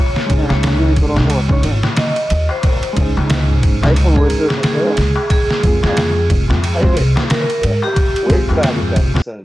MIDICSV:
0, 0, Header, 1, 6, 480
1, 0, Start_track
1, 0, Tempo, 666667
1, 1896, Time_signature, 4, 2, 24, 8
1, 6638, End_track
2, 0, Start_track
2, 0, Title_t, "Vibraphone"
2, 0, Program_c, 0, 11
2, 0, Note_on_c, 0, 73, 92
2, 315, Note_off_c, 0, 73, 0
2, 364, Note_on_c, 0, 73, 82
2, 670, Note_off_c, 0, 73, 0
2, 1425, Note_on_c, 0, 75, 87
2, 1758, Note_off_c, 0, 75, 0
2, 1806, Note_on_c, 0, 72, 81
2, 2225, Note_off_c, 0, 72, 0
2, 3007, Note_on_c, 0, 68, 79
2, 3311, Note_off_c, 0, 68, 0
2, 3353, Note_on_c, 0, 68, 84
2, 3785, Note_off_c, 0, 68, 0
2, 3825, Note_on_c, 0, 68, 92
2, 4158, Note_off_c, 0, 68, 0
2, 4208, Note_on_c, 0, 68, 82
2, 4512, Note_off_c, 0, 68, 0
2, 5264, Note_on_c, 0, 70, 87
2, 5598, Note_off_c, 0, 70, 0
2, 5641, Note_on_c, 0, 67, 83
2, 6062, Note_off_c, 0, 67, 0
2, 6638, End_track
3, 0, Start_track
3, 0, Title_t, "Reed electric piano"
3, 0, Program_c, 1, 4
3, 188, Note_on_c, 1, 56, 79
3, 206, Note_on_c, 1, 61, 71
3, 225, Note_on_c, 1, 63, 68
3, 242, Note_on_c, 1, 68, 81
3, 788, Note_off_c, 1, 56, 0
3, 797, Note_off_c, 1, 61, 0
3, 807, Note_off_c, 1, 63, 0
3, 815, Note_off_c, 1, 68, 0
3, 822, Note_on_c, 1, 56, 64
3, 832, Note_on_c, 1, 61, 60
3, 842, Note_on_c, 1, 63, 60
3, 850, Note_on_c, 1, 68, 73
3, 915, Note_off_c, 1, 56, 0
3, 920, Note_off_c, 1, 61, 0
3, 925, Note_off_c, 1, 63, 0
3, 929, Note_off_c, 1, 68, 0
3, 1066, Note_on_c, 1, 56, 81
3, 1076, Note_on_c, 1, 61, 77
3, 1085, Note_on_c, 1, 63, 77
3, 1096, Note_on_c, 1, 73, 95
3, 1157, Note_off_c, 1, 56, 0
3, 1162, Note_off_c, 1, 61, 0
3, 1167, Note_off_c, 1, 63, 0
3, 1172, Note_off_c, 1, 73, 0
3, 2110, Note_on_c, 1, 56, 83
3, 2125, Note_on_c, 1, 61, 76
3, 2145, Note_on_c, 1, 63, 78
3, 2165, Note_on_c, 1, 68, 88
3, 2709, Note_off_c, 1, 56, 0
3, 2717, Note_off_c, 1, 61, 0
3, 2727, Note_off_c, 1, 63, 0
3, 2737, Note_off_c, 1, 68, 0
3, 2749, Note_on_c, 1, 56, 69
3, 2757, Note_on_c, 1, 61, 63
3, 2768, Note_on_c, 1, 63, 62
3, 2776, Note_on_c, 1, 68, 76
3, 2839, Note_off_c, 1, 56, 0
3, 2843, Note_off_c, 1, 61, 0
3, 2848, Note_off_c, 1, 63, 0
3, 2852, Note_off_c, 1, 68, 0
3, 2982, Note_on_c, 1, 56, 83
3, 2992, Note_on_c, 1, 61, 75
3, 2999, Note_on_c, 1, 63, 74
3, 3012, Note_on_c, 1, 70, 90
3, 3195, Note_off_c, 1, 56, 0
3, 3200, Note_off_c, 1, 61, 0
3, 3204, Note_off_c, 1, 63, 0
3, 3210, Note_off_c, 1, 70, 0
3, 3466, Note_on_c, 1, 56, 76
3, 3477, Note_on_c, 1, 61, 68
3, 3484, Note_on_c, 1, 63, 67
3, 3494, Note_on_c, 1, 68, 79
3, 3557, Note_off_c, 1, 56, 0
3, 3563, Note_off_c, 1, 61, 0
3, 3566, Note_off_c, 1, 63, 0
3, 3571, Note_off_c, 1, 68, 0
3, 4030, Note_on_c, 1, 56, 75
3, 4049, Note_on_c, 1, 60, 66
3, 4065, Note_on_c, 1, 65, 70
3, 4084, Note_on_c, 1, 68, 84
3, 4629, Note_off_c, 1, 56, 0
3, 4639, Note_off_c, 1, 60, 0
3, 4647, Note_off_c, 1, 65, 0
3, 4656, Note_off_c, 1, 68, 0
3, 4665, Note_on_c, 1, 56, 63
3, 4676, Note_on_c, 1, 60, 62
3, 4684, Note_on_c, 1, 65, 61
3, 4695, Note_on_c, 1, 68, 71
3, 4757, Note_off_c, 1, 56, 0
3, 4762, Note_off_c, 1, 60, 0
3, 4766, Note_off_c, 1, 65, 0
3, 4772, Note_off_c, 1, 68, 0
3, 4899, Note_on_c, 1, 56, 86
3, 4907, Note_on_c, 1, 60, 75
3, 4917, Note_on_c, 1, 65, 77
3, 4926, Note_on_c, 1, 72, 94
3, 4994, Note_off_c, 1, 56, 0
3, 4998, Note_off_c, 1, 60, 0
3, 5003, Note_off_c, 1, 65, 0
3, 5007, Note_off_c, 1, 72, 0
3, 5947, Note_on_c, 1, 56, 82
3, 5963, Note_on_c, 1, 60, 76
3, 5983, Note_on_c, 1, 65, 75
3, 6001, Note_on_c, 1, 68, 89
3, 6548, Note_off_c, 1, 56, 0
3, 6556, Note_off_c, 1, 60, 0
3, 6566, Note_off_c, 1, 65, 0
3, 6575, Note_off_c, 1, 68, 0
3, 6582, Note_on_c, 1, 56, 69
3, 6589, Note_on_c, 1, 60, 66
3, 6600, Note_on_c, 1, 65, 65
3, 6611, Note_on_c, 1, 68, 80
3, 6638, Note_off_c, 1, 56, 0
3, 6638, Note_off_c, 1, 60, 0
3, 6638, Note_off_c, 1, 65, 0
3, 6638, Note_off_c, 1, 68, 0
3, 6638, End_track
4, 0, Start_track
4, 0, Title_t, "Upright bass"
4, 0, Program_c, 2, 32
4, 216, Note_on_c, 2, 37, 92
4, 339, Note_off_c, 2, 37, 0
4, 359, Note_on_c, 2, 37, 84
4, 696, Note_on_c, 2, 32, 73
4, 707, Note_off_c, 2, 37, 0
4, 841, Note_on_c, 2, 37, 88
4, 852, Note_off_c, 2, 32, 0
4, 1159, Note_off_c, 2, 37, 0
4, 1180, Note_on_c, 2, 32, 89
4, 1301, Note_off_c, 2, 32, 0
4, 1661, Note_on_c, 2, 39, 84
4, 1781, Note_off_c, 2, 39, 0
4, 2137, Note_on_c, 2, 37, 88
4, 2260, Note_off_c, 2, 37, 0
4, 2283, Note_on_c, 2, 37, 84
4, 2615, Note_off_c, 2, 37, 0
4, 2615, Note_on_c, 2, 32, 74
4, 2761, Note_on_c, 2, 37, 91
4, 2772, Note_off_c, 2, 32, 0
4, 3079, Note_off_c, 2, 37, 0
4, 3579, Note_on_c, 2, 37, 75
4, 3701, Note_off_c, 2, 37, 0
4, 4057, Note_on_c, 2, 41, 89
4, 4179, Note_off_c, 2, 41, 0
4, 4198, Note_on_c, 2, 41, 81
4, 4537, Note_on_c, 2, 29, 70
4, 4548, Note_off_c, 2, 41, 0
4, 4678, Note_on_c, 2, 41, 85
4, 4689, Note_off_c, 2, 29, 0
4, 4998, Note_off_c, 2, 41, 0
4, 5019, Note_on_c, 2, 36, 81
4, 5141, Note_off_c, 2, 36, 0
4, 5497, Note_on_c, 2, 44, 83
4, 5620, Note_off_c, 2, 44, 0
4, 5973, Note_on_c, 2, 41, 84
4, 6098, Note_off_c, 2, 41, 0
4, 6118, Note_on_c, 2, 41, 87
4, 6454, Note_on_c, 2, 29, 68
4, 6464, Note_off_c, 2, 41, 0
4, 6597, Note_on_c, 2, 41, 82
4, 6607, Note_off_c, 2, 29, 0
4, 6638, Note_off_c, 2, 41, 0
4, 6638, End_track
5, 0, Start_track
5, 0, Title_t, "Darbuka"
5, 111, Note_on_c, 9, 63, 39
5, 183, Note_off_c, 9, 63, 0
5, 354, Note_on_c, 9, 63, 77
5, 426, Note_off_c, 9, 63, 0
5, 462, Note_on_c, 9, 63, 65
5, 534, Note_off_c, 9, 63, 0
5, 602, Note_on_c, 9, 63, 38
5, 674, Note_off_c, 9, 63, 0
5, 834, Note_on_c, 9, 64, 77
5, 836, Note_on_c, 9, 63, 79
5, 906, Note_off_c, 9, 64, 0
5, 908, Note_off_c, 9, 63, 0
5, 941, Note_on_c, 9, 63, 56
5, 1013, Note_off_c, 9, 63, 0
5, 1075, Note_on_c, 9, 63, 40
5, 1147, Note_off_c, 9, 63, 0
5, 1317, Note_on_c, 9, 63, 72
5, 1389, Note_off_c, 9, 63, 0
5, 1416, Note_on_c, 9, 63, 66
5, 1488, Note_off_c, 9, 63, 0
5, 1555, Note_on_c, 9, 63, 43
5, 1627, Note_off_c, 9, 63, 0
5, 1792, Note_on_c, 9, 63, 73
5, 1864, Note_off_c, 9, 63, 0
5, 1892, Note_on_c, 9, 63, 59
5, 1964, Note_off_c, 9, 63, 0
5, 2031, Note_on_c, 9, 63, 40
5, 2103, Note_off_c, 9, 63, 0
5, 2282, Note_on_c, 9, 63, 79
5, 2354, Note_off_c, 9, 63, 0
5, 2374, Note_on_c, 9, 63, 59
5, 2446, Note_off_c, 9, 63, 0
5, 2516, Note_on_c, 9, 63, 35
5, 2518, Note_on_c, 9, 64, 57
5, 2588, Note_off_c, 9, 63, 0
5, 2590, Note_off_c, 9, 64, 0
5, 2755, Note_on_c, 9, 64, 76
5, 2756, Note_on_c, 9, 63, 76
5, 2827, Note_off_c, 9, 64, 0
5, 2828, Note_off_c, 9, 63, 0
5, 2859, Note_on_c, 9, 63, 53
5, 2931, Note_off_c, 9, 63, 0
5, 2994, Note_on_c, 9, 63, 36
5, 3000, Note_on_c, 9, 64, 69
5, 3066, Note_off_c, 9, 63, 0
5, 3072, Note_off_c, 9, 64, 0
5, 3230, Note_on_c, 9, 63, 65
5, 3302, Note_off_c, 9, 63, 0
5, 3336, Note_on_c, 9, 63, 62
5, 3408, Note_off_c, 9, 63, 0
5, 3476, Note_on_c, 9, 63, 36
5, 3548, Note_off_c, 9, 63, 0
5, 3711, Note_on_c, 9, 63, 82
5, 3783, Note_off_c, 9, 63, 0
5, 3811, Note_on_c, 9, 63, 61
5, 3883, Note_off_c, 9, 63, 0
5, 3955, Note_on_c, 9, 63, 39
5, 4027, Note_off_c, 9, 63, 0
5, 4196, Note_on_c, 9, 63, 64
5, 4268, Note_off_c, 9, 63, 0
5, 4295, Note_on_c, 9, 63, 57
5, 4367, Note_off_c, 9, 63, 0
5, 4425, Note_on_c, 9, 63, 34
5, 4497, Note_off_c, 9, 63, 0
5, 4673, Note_on_c, 9, 64, 65
5, 4678, Note_on_c, 9, 63, 70
5, 4745, Note_off_c, 9, 64, 0
5, 4750, Note_off_c, 9, 63, 0
5, 4769, Note_on_c, 9, 63, 55
5, 4841, Note_off_c, 9, 63, 0
5, 4910, Note_on_c, 9, 63, 37
5, 4982, Note_off_c, 9, 63, 0
5, 5154, Note_on_c, 9, 63, 71
5, 5226, Note_off_c, 9, 63, 0
5, 5255, Note_on_c, 9, 63, 63
5, 5327, Note_off_c, 9, 63, 0
5, 5392, Note_on_c, 9, 63, 41
5, 5464, Note_off_c, 9, 63, 0
5, 5632, Note_on_c, 9, 63, 82
5, 5704, Note_off_c, 9, 63, 0
5, 5730, Note_on_c, 9, 63, 62
5, 5802, Note_off_c, 9, 63, 0
5, 5880, Note_on_c, 9, 63, 36
5, 5952, Note_off_c, 9, 63, 0
5, 6111, Note_on_c, 9, 63, 71
5, 6183, Note_off_c, 9, 63, 0
5, 6215, Note_on_c, 9, 63, 56
5, 6287, Note_off_c, 9, 63, 0
5, 6351, Note_on_c, 9, 64, 50
5, 6360, Note_on_c, 9, 63, 32
5, 6423, Note_off_c, 9, 64, 0
5, 6432, Note_off_c, 9, 63, 0
5, 6588, Note_on_c, 9, 64, 69
5, 6590, Note_on_c, 9, 63, 68
5, 6638, Note_off_c, 9, 63, 0
5, 6638, Note_off_c, 9, 64, 0
5, 6638, End_track
6, 0, Start_track
6, 0, Title_t, "Drums"
6, 117, Note_on_c, 9, 38, 39
6, 189, Note_off_c, 9, 38, 0
6, 214, Note_on_c, 9, 51, 64
6, 215, Note_on_c, 9, 36, 92
6, 286, Note_off_c, 9, 51, 0
6, 287, Note_off_c, 9, 36, 0
6, 361, Note_on_c, 9, 38, 44
6, 433, Note_off_c, 9, 38, 0
6, 455, Note_on_c, 9, 51, 79
6, 460, Note_on_c, 9, 38, 114
6, 527, Note_off_c, 9, 51, 0
6, 532, Note_off_c, 9, 38, 0
6, 695, Note_on_c, 9, 36, 82
6, 695, Note_on_c, 9, 51, 62
6, 767, Note_off_c, 9, 36, 0
6, 767, Note_off_c, 9, 51, 0
6, 839, Note_on_c, 9, 38, 42
6, 911, Note_off_c, 9, 38, 0
6, 934, Note_on_c, 9, 51, 84
6, 1006, Note_off_c, 9, 51, 0
6, 1075, Note_on_c, 9, 36, 88
6, 1147, Note_off_c, 9, 36, 0
6, 1175, Note_on_c, 9, 51, 64
6, 1247, Note_off_c, 9, 51, 0
6, 1320, Note_on_c, 9, 38, 50
6, 1392, Note_off_c, 9, 38, 0
6, 1415, Note_on_c, 9, 51, 82
6, 1420, Note_on_c, 9, 38, 106
6, 1487, Note_off_c, 9, 51, 0
6, 1492, Note_off_c, 9, 38, 0
6, 1557, Note_on_c, 9, 51, 38
6, 1629, Note_off_c, 9, 51, 0
6, 1658, Note_on_c, 9, 51, 58
6, 1730, Note_off_c, 9, 51, 0
6, 1895, Note_on_c, 9, 51, 80
6, 1896, Note_on_c, 9, 36, 109
6, 1967, Note_off_c, 9, 51, 0
6, 1968, Note_off_c, 9, 36, 0
6, 2036, Note_on_c, 9, 51, 42
6, 2108, Note_off_c, 9, 51, 0
6, 2135, Note_on_c, 9, 51, 66
6, 2136, Note_on_c, 9, 36, 85
6, 2207, Note_off_c, 9, 51, 0
6, 2208, Note_off_c, 9, 36, 0
6, 2373, Note_on_c, 9, 51, 88
6, 2378, Note_on_c, 9, 38, 113
6, 2445, Note_off_c, 9, 51, 0
6, 2450, Note_off_c, 9, 38, 0
6, 2614, Note_on_c, 9, 51, 59
6, 2616, Note_on_c, 9, 36, 83
6, 2686, Note_off_c, 9, 51, 0
6, 2688, Note_off_c, 9, 36, 0
6, 2761, Note_on_c, 9, 38, 53
6, 2833, Note_off_c, 9, 38, 0
6, 2854, Note_on_c, 9, 51, 84
6, 2926, Note_off_c, 9, 51, 0
6, 2996, Note_on_c, 9, 36, 91
6, 3068, Note_off_c, 9, 36, 0
6, 3095, Note_on_c, 9, 51, 58
6, 3167, Note_off_c, 9, 51, 0
6, 3242, Note_on_c, 9, 38, 45
6, 3314, Note_off_c, 9, 38, 0
6, 3335, Note_on_c, 9, 51, 81
6, 3340, Note_on_c, 9, 38, 104
6, 3407, Note_off_c, 9, 51, 0
6, 3412, Note_off_c, 9, 38, 0
6, 3578, Note_on_c, 9, 51, 57
6, 3583, Note_on_c, 9, 38, 46
6, 3650, Note_off_c, 9, 51, 0
6, 3655, Note_off_c, 9, 38, 0
6, 3817, Note_on_c, 9, 36, 98
6, 3817, Note_on_c, 9, 51, 84
6, 3889, Note_off_c, 9, 36, 0
6, 3889, Note_off_c, 9, 51, 0
6, 3964, Note_on_c, 9, 38, 39
6, 4036, Note_off_c, 9, 38, 0
6, 4056, Note_on_c, 9, 36, 86
6, 4057, Note_on_c, 9, 51, 58
6, 4128, Note_off_c, 9, 36, 0
6, 4129, Note_off_c, 9, 51, 0
6, 4202, Note_on_c, 9, 38, 46
6, 4274, Note_off_c, 9, 38, 0
6, 4297, Note_on_c, 9, 51, 83
6, 4302, Note_on_c, 9, 38, 109
6, 4369, Note_off_c, 9, 51, 0
6, 4374, Note_off_c, 9, 38, 0
6, 4536, Note_on_c, 9, 36, 85
6, 4536, Note_on_c, 9, 51, 62
6, 4608, Note_off_c, 9, 36, 0
6, 4608, Note_off_c, 9, 51, 0
6, 4684, Note_on_c, 9, 38, 43
6, 4756, Note_off_c, 9, 38, 0
6, 4778, Note_on_c, 9, 51, 88
6, 4850, Note_off_c, 9, 51, 0
6, 4916, Note_on_c, 9, 36, 95
6, 4988, Note_off_c, 9, 36, 0
6, 5016, Note_on_c, 9, 51, 63
6, 5088, Note_off_c, 9, 51, 0
6, 5162, Note_on_c, 9, 38, 50
6, 5234, Note_off_c, 9, 38, 0
6, 5257, Note_on_c, 9, 51, 77
6, 5262, Note_on_c, 9, 38, 105
6, 5329, Note_off_c, 9, 51, 0
6, 5334, Note_off_c, 9, 38, 0
6, 5398, Note_on_c, 9, 51, 36
6, 5470, Note_off_c, 9, 51, 0
6, 5496, Note_on_c, 9, 51, 60
6, 5568, Note_off_c, 9, 51, 0
6, 5734, Note_on_c, 9, 36, 98
6, 5734, Note_on_c, 9, 51, 80
6, 5806, Note_off_c, 9, 36, 0
6, 5806, Note_off_c, 9, 51, 0
6, 5876, Note_on_c, 9, 51, 43
6, 5948, Note_off_c, 9, 51, 0
6, 5974, Note_on_c, 9, 36, 88
6, 5974, Note_on_c, 9, 51, 62
6, 6046, Note_off_c, 9, 36, 0
6, 6046, Note_off_c, 9, 51, 0
6, 6214, Note_on_c, 9, 51, 83
6, 6219, Note_on_c, 9, 38, 112
6, 6286, Note_off_c, 9, 51, 0
6, 6291, Note_off_c, 9, 38, 0
6, 6453, Note_on_c, 9, 36, 85
6, 6453, Note_on_c, 9, 51, 62
6, 6525, Note_off_c, 9, 36, 0
6, 6525, Note_off_c, 9, 51, 0
6, 6599, Note_on_c, 9, 38, 52
6, 6638, Note_off_c, 9, 38, 0
6, 6638, End_track
0, 0, End_of_file